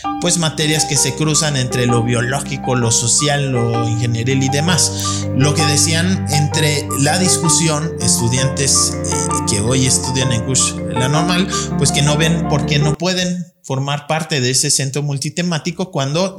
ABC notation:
X:1
M:5/4
L:1/8
Q:1/4=162
K:Cmix
V:1 name="Flute"
d' z6 d' z2 | d' z6 d' z2 | d' z6 d' z2 | d' z6 d' z2 |
d' z6 d' z2 | d' z6 d' z2 | c' z d' z4 c' z2 |]
V:2 name="Grand piano"
g z3 g B z3 G | g z3 g B z3 G | g z3 g B z3 G | g z3 g B z3 G |
a z3 a c z3 A | a z3 a c z3 A | f z3 f A z f z G |]
V:3 name="Marimba"
D z6 z c z | D z6 z c z | D z6 z c z | D z6 z c z |
D z A z4 z c z | D z A z4 z c z | D z G z4 z A z |]
V:4 name="Harp" clef=bass
z3 G,6- G,- | G,3 G,6- G,- | G,3 G,2 D,4- D,- | D,3 G,2 D,4- D, |
z3 F,2 D,4- D,- | D,3 F,2 D,4- D, | z3 F,2 D, E,4 |]
V:5 name="Cello" clef=bass
C,,8- C,,2- | C,,8- C,,2 | G,,8- G,,2- | G,,8- G,,2 |
F,,8- F,,2- | F,,8- F,,2 | D,,8- D,,2 |]